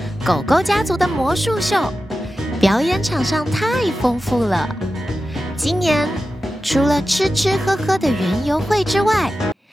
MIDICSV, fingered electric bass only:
0, 0, Header, 1, 3, 480
1, 0, Start_track
1, 0, Key_signature, 5, "minor"
1, 0, Tempo, 541028
1, 672, Time_signature, 4, 2, 24, 8
1, 8447, End_track
2, 0, Start_track
2, 0, Title_t, "Fingered electric bass"
2, 0, Program_c, 0, 33
2, 0, Note_on_c, 0, 32, 71
2, 323, Note_off_c, 0, 32, 0
2, 424, Note_on_c, 0, 42, 83
2, 667, Note_off_c, 0, 42, 0
2, 667, Note_on_c, 0, 39, 100
2, 1150, Note_on_c, 0, 32, 69
2, 1164, Note_off_c, 0, 39, 0
2, 1339, Note_off_c, 0, 32, 0
2, 1395, Note_on_c, 0, 32, 73
2, 1492, Note_off_c, 0, 32, 0
2, 1625, Note_on_c, 0, 35, 75
2, 1816, Note_off_c, 0, 35, 0
2, 2116, Note_on_c, 0, 39, 82
2, 2303, Note_off_c, 0, 39, 0
2, 2588, Note_on_c, 0, 32, 110
2, 2967, Note_off_c, 0, 32, 0
2, 3076, Note_on_c, 0, 44, 77
2, 3173, Note_off_c, 0, 44, 0
2, 3317, Note_on_c, 0, 30, 93
2, 3414, Note_off_c, 0, 30, 0
2, 3549, Note_on_c, 0, 30, 71
2, 3789, Note_off_c, 0, 30, 0
2, 3789, Note_on_c, 0, 32, 67
2, 4167, Note_off_c, 0, 32, 0
2, 4272, Note_on_c, 0, 42, 88
2, 4509, Note_off_c, 0, 42, 0
2, 4509, Note_on_c, 0, 39, 106
2, 4995, Note_on_c, 0, 32, 78
2, 5009, Note_off_c, 0, 39, 0
2, 5183, Note_off_c, 0, 32, 0
2, 5232, Note_on_c, 0, 32, 83
2, 5331, Note_off_c, 0, 32, 0
2, 5468, Note_on_c, 0, 35, 76
2, 5658, Note_off_c, 0, 35, 0
2, 5949, Note_on_c, 0, 39, 87
2, 6139, Note_off_c, 0, 39, 0
2, 6425, Note_on_c, 0, 32, 115
2, 6804, Note_off_c, 0, 32, 0
2, 6910, Note_on_c, 0, 44, 81
2, 7009, Note_off_c, 0, 44, 0
2, 7143, Note_on_c, 0, 30, 96
2, 7245, Note_off_c, 0, 30, 0
2, 7383, Note_on_c, 0, 30, 82
2, 7625, Note_off_c, 0, 30, 0
2, 7625, Note_on_c, 0, 32, 71
2, 8003, Note_off_c, 0, 32, 0
2, 8102, Note_on_c, 0, 42, 90
2, 8337, Note_off_c, 0, 42, 0
2, 8342, Note_on_c, 0, 32, 101
2, 8439, Note_off_c, 0, 32, 0
2, 8447, End_track
3, 0, Start_track
3, 0, Title_t, "Muted fingered electric bass strokes"
3, 3437, Note_on_c, 9, 29, 31
3, 3526, Note_off_c, 9, 29, 0
3, 8447, End_track
0, 0, End_of_file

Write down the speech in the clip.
狗狗家族的魔术秀，表演场上太丰富了。今年除了吃吃喝喝的园游会之外，